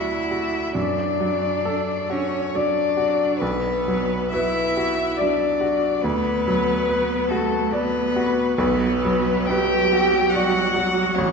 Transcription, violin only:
0.00 0.75 E5 medium
0.76 2.12 D5 medium
2.11 2.57 C#5 medium
2.56 3.40 D5 medium
3.38 4.30 B4 medium
4.30 5.19 E5 medium
5.17 6.03 D5 medium
6.02 7.30 B4 medium
7.29 7.73 A4 medium
7.71 8.56 B4 medium
8.57 9.48 B4 medium
9.46 10.32 G5 medium
10.30 11.17 F#5 medium
11.15 11.33 C#5 medium

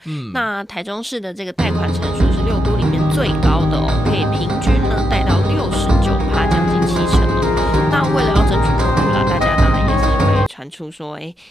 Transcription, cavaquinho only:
1.59 1.73 F4 soft
1.59 1.73 G#4 soft
1.59 1.74 C5 soft
1.59 1.74 D#5 soft
1.75 1.89 G#4 medium
1.75 1.89 C5 medium
1.75 1.89 D#5 medium
1.90 muted cavaquinho stroke soft
2.03 2.19 G#4 soft
2.03 2.19 C5 soft
2.03 2.18 D#5 soft
2.21 2.35 F4 medium
2.21 2.35 G#4 medium
2.21 2.35 C5 medium
2.21 2.36 D#5 medium
2.37 2.67 G#4 medium
2.37 2.66 C5 medium
2.37 2.65 D#5 medium
2.66 2.82 G#4 soft
2.66 2.81 C5 medium
2.66 2.80 D#5 medium
2.83 2.97 D#4 soft
2.83 2.97 G4 soft
2.83 2.97 C#5 soft
2.83 2.98 D#5 medium
2.99 3.12 G4 soft
2.99 3.12 C#5 medium
2.99 3.12 D#5 medium
3.13 muted cavaquinho stroke soft
3.27 3.58 G4 soft
3.27 3.58 C#5 medium
3.27 3.57 D#5 medium
3.60 3.74 G4 soft
3.60 3.74 C#5 medium
3.60 3.74 D#5 medium
3.74 3.88 D#4 soft
3.74 3.89 G4 soft
3.74 3.88 C#5 soft
3.74 3.87 D#5 soft
3.88 4.04 G4 medium
3.88 4.04 C#5 medium
3.88 4.03 D#5 medium
4.05 4.19 G#4 soft
4.05 4.20 C5 soft
4.05 4.20 D#5 soft
4.05 4.20 G5 soft
4.21 4.35 C5 medium
4.21 4.35 D#5 medium
4.21 4.35 G5 medium
4.36 muted cavaquinho stroke soft
4.50 4.66 C5 soft
4.50 4.66 D#5 soft
4.50 4.65 G5 soft
4.67 4.81 G#4 medium
4.67 4.81 C5 medium
4.67 4.82 D#5 medium
4.67 4.81 G5 medium
4.83 5.12 C5 medium
4.83 5.10 D#5 medium
4.83 5.09 G5 medium
5.10 5.27 C5 soft
5.10 5.26 D#5 medium
5.10 5.26 G5 medium
5.28 5.42 D#4 soft
5.28 5.42 G4 soft
5.28 5.42 C#5 soft
5.28 5.42 D#5 medium
5.43 5.57 G4 soft
5.43 5.57 C#5 medium
5.43 5.57 D#5 medium
5.57 muted cavaquinho stroke soft
5.72 6.03 G4 medium
5.72 6.03 C#5 medium
5.72 6.02 D#5 medium
6.05 6.18 G4 medium
6.05 6.19 C#5 medium
6.05 6.19 D#5 medium
6.19 6.33 D#4 soft
6.19 6.34 G4 soft
6.19 6.32 C#5 soft
6.19 6.31 D#5 soft
6.32 6.49 G4 soft
6.32 6.49 C#5 medium
6.32 6.48 D#5 medium
6.50 6.65 F4 medium
6.50 6.65 G#4 medium
6.50 6.66 C5 medium
6.50 6.66 D#5 medium
6.67 6.79 G#4 soft
6.67 6.80 C5 soft
6.67 6.80 D#5 soft
6.80 muted cavaquinho stroke soft
6.95 7.26 G#4 soft
6.95 7.26 C5 medium
6.95 7.25 D#5 medium
7.28 7.42 G#4 soft
7.28 7.42 C5 soft
7.28 7.42 D#5 soft
7.42 7.57 F4 soft
7.42 7.57 G#4 soft
7.42 7.57 C5 medium
7.42 7.55 D#5 soft
7.57 7.73 G#4 medium
7.57 7.72 C5 medium
7.57 7.72 D#5 medium
7.74 7.88 D#4 medium
7.74 7.88 G4 medium
7.74 7.89 C#5 medium
7.74 7.89 D#5 medium
7.91 8.04 G4 soft
7.91 8.05 C#5 soft
7.91 8.04 D#5 soft
8.05 muted cavaquinho stroke soft
8.17 8.49 G4 soft
8.17 8.49 C#5 medium
8.17 8.48 D#5 medium
8.52 8.65 G4 soft
8.52 8.65 C#5 soft
8.52 8.65 D#5 soft
8.65 8.79 D#4 soft
8.65 8.80 G4 soft
8.65 8.80 C#5 soft
8.65 8.79 D#5 soft
8.80 8.96 G4 medium
8.80 8.95 C#5 medium
8.80 8.94 D#5 medium
8.97 9.11 G#4 medium
8.97 9.11 C5 medium
8.97 9.12 D#5 medium
8.97 9.12 G5 medium
9.13 9.26 C5 soft
9.13 9.26 D#5 soft
9.13 9.26 G5 soft
9.27 muted cavaquinho stroke soft
9.40 9.72 C5 medium
9.40 9.71 D#5 medium
9.40 9.71 G5 medium
9.73 9.88 C5 soft
9.73 9.88 D#5 soft
9.73 9.87 G5 medium
9.88 10.02 G#4 soft
9.88 10.03 C5 soft
9.88 10.02 D#5 soft
9.88 10.01 G5 medium
10.02 10.18 C5 soft
10.02 10.18 D#5 medium
10.02 10.17 G5 medium
10.19 10.33 D#4 medium
10.19 10.34 G4 medium
10.19 10.34 C#5 medium
10.19 10.34 D#5 medium
10.35 10.46 G4 soft
10.35 10.46 C#5 soft
10.35 10.46 D#5 soft

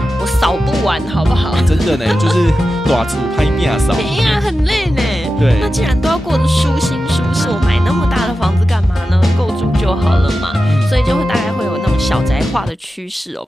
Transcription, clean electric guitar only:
0.07 muted clean electric guitar stroke soft
0.33 muted clean electric guitar stroke soft
0.45 0.60 C3 medium
0.45 0.59 G3 medium
0.45 0.59 C4 medium
0.45 0.59 D#4 medium
0.60 muted clean electric guitar stroke soft
0.71 0.89 C3 medium
0.71 0.89 G3 medium
0.71 0.90 C4 medium
0.71 0.90 D#4 medium
0.99 muted clean electric guitar stroke soft
1.13 muted clean electric guitar stroke medium
1.25 1.42 F3 medium
1.25 1.43 C4 medium
1.25 1.43 F4 medium
1.25 1.43 G#4 medium
1.52 1.67 F3 medium
1.52 1.66 C4 medium
1.52 1.66 F4 medium
1.52 1.65 G#4 medium
1.66 muted clean electric guitar stroke soft
1.78 muted clean electric guitar stroke soft
1.93 muted clean electric guitar stroke soft
2.05 2.20 F3 medium
2.05 2.20 C4 medium
2.05 2.19 F4 medium
2.05 2.19 G#4 medium
2.20 muted clean electric guitar stroke soft
2.46 muted clean electric guitar stroke soft
2.58 2.73 F3 medium
2.58 2.72 C4 medium
2.58 2.72 F4 medium
2.58 2.72 G#4 medium
2.73 muted clean electric guitar stroke soft
2.85 3.02 F3 medium
2.85 3.02 C4 medium
2.85 3.02 F4 medium
2.85 3.03 G#4 medium
3.11 muted clean electric guitar stroke soft
3.26 muted clean electric guitar stroke soft
3.38 3.55 C3 medium
3.38 3.55 G3 medium
3.38 3.56 C4 medium
3.38 3.56 D#4 medium
3.65 3.79 C3 medium
3.65 3.80 G3 medium
3.65 3.79 C4 medium
3.65 3.79 D#4 medium
3.80 muted clean electric guitar stroke soft
3.91 muted clean electric guitar stroke soft
4.06 muted clean electric guitar stroke soft
4.18 4.33 C3 medium
4.18 4.32 G3 medium
4.18 4.32 C4 medium
4.18 4.31 D#4 medium
4.59 muted clean electric guitar stroke soft
4.70 4.85 C3 medium
4.70 4.85 G3 medium
4.70 4.85 C4 medium
4.70 4.84 D#4 medium
4.86 muted clean electric guitar stroke soft
4.97 5.14 C3 medium
4.97 5.15 G3 medium
4.97 5.15 C4 medium
4.97 5.15 D#4 medium
5.24 muted clean electric guitar stroke soft
5.38 muted clean electric guitar stroke soft
5.50 5.67 C3 medium
5.50 5.68 G3 loud
5.50 5.68 C4 medium
5.50 5.68 D#4 medium
5.76 5.91 C3 medium
5.76 5.92 G3 medium
5.76 5.91 C4 medium
5.76 5.91 D#4 medium
5.92 muted clean electric guitar stroke soft
6.03 muted clean electric guitar stroke soft
6.18 muted clean electric guitar stroke soft
6.29 6.45 C3 medium
6.29 6.44 G3 medium
6.29 6.43 C4 medium
6.29 6.43 D#4 medium
6.44 muted clean electric guitar stroke soft
6.70 muted clean electric guitar stroke soft
6.82 6.97 C3 medium
6.82 6.96 G3 medium
6.82 6.96 C4 medium
6.82 6.95 D#4 medium
6.96 muted clean electric guitar stroke soft
7.08 7.26 C3 medium
7.08 7.27 G3 medium
7.08 7.27 C4 medium
7.08 7.27 D#4 medium
7.35 muted clean electric guitar stroke soft
7.50 muted clean electric guitar stroke soft
7.62 7.79 F3 medium
7.62 7.80 C4 medium
7.62 7.80 F4 medium
7.62 7.80 G#4 medium
7.89 8.04 F3 medium
7.89 8.03 C4 medium
7.89 8.03 F4 medium
7.89 8.02 G#4 medium
8.03 muted clean electric guitar stroke medium
8.15 muted clean electric guitar stroke soft
8.31 muted clean electric guitar stroke soft
8.42 8.57 F3 medium
8.42 8.57 C4 medium
8.42 8.56 F4 medium
8.42 8.56 G#4 medium
8.57 muted clean electric guitar stroke soft
8.84 muted clean electric guitar stroke soft
8.95 9.10 F3 medium
8.95 9.09 C4 medium
8.95 9.09 F4 medium
8.95 9.09 G#4 medium
9.10 muted clean electric guitar stroke soft
9.22 9.39 F3 medium
9.22 9.39 C4 medium
9.22 9.40 F4 medium
9.22 9.40 G#4 medium
9.49 muted clean electric guitar stroke soft
9.63 muted clean electric guitar stroke medium
9.74 9.92 F3 medium
9.74 9.92 C4 medium
9.74 9.92 F4 loud
9.74 9.92 G#4 loud
10.00 10.16 F3 medium
10.00 10.16 C4 medium
10.00 10.15 F4 medium
10.00 10.15 G#4 medium
10.16 muted clean electric guitar stroke soft
10.28 muted clean electric guitar stroke soft
10.42 muted clean electric guitar stroke soft
10.54 10.69 F3 medium
10.54 10.69 C4 medium
10.54 10.69 F4 medium
10.54 10.68 G#4 medium
10.70 muted clean electric guitar stroke soft
10.96 muted clean electric guitar stroke soft
11.08 11.22 F3 medium
11.08 11.22 C4 medium
11.08 11.21 F4 medium
11.08 11.21 G#4 medium
11.22 muted clean electric guitar stroke soft
11.34 11.51 F3 medium
11.34 11.51 C4 medium
11.34 11.51 F4 medium
11.34 11.52 G#4 medium
11.61 muted clean electric guitar stroke soft
11.75 muted clean electric guitar stroke soft
11.87 12.04 C3 medium
11.87 12.05 G3 medium
11.87 12.05 C4 medium
11.87 12.05 D#4 medium
12.14 12.28 C3 medium
12.14 12.28 G3 medium
12.14 12.28 C4 medium
12.14 12.28 D#4 medium
12.40 muted clean electric guitar stroke soft
12.55 muted clean electric guitar stroke soft
12.66 12.71 C3 medium
12.66 12.71 G3 medium
12.66 12.71 C4 medium
12.66 12.71 D#4 medium

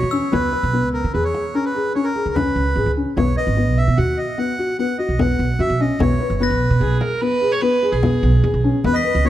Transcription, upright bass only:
0.03 0.20 E2 medium
0.33 0.51 C#2 medium
0.63 0.84 B1 medium
0.84 1.01 C#2 medium
1.04 1.13 C#3 medium
1.15 1.32 E2 medium
2.26 2.52 C#2 medium
2.56 2.73 C#2 medium
2.76 2.85 G#1 medium
2.86 3.03 C#2 medium
3.17 3.34 B1 medium
3.47 3.68 G#1 medium
3.67 3.85 B1 medium
3.88 3.96 B2 medium
3.98 4.15 D#2 medium
5.09 5.35 B1 medium
5.39 5.57 B1 medium
5.59 5.68 F#2 medium
5.70 5.87 B1 medium
5.99 6.17 B1 medium
6.30 6.52 F#1 medium
6.50 6.68 B1 medium
6.70 6.79 B2 medium
6.81 6.98 B1 medium
7.92 8.19 B1 medium
8.23 8.41 B1 medium
8.44 8.52 D#2 medium
8.54 8.71 B1 medium
8.84 9.02 E2 medium
9.15 9.29 C#2 medium

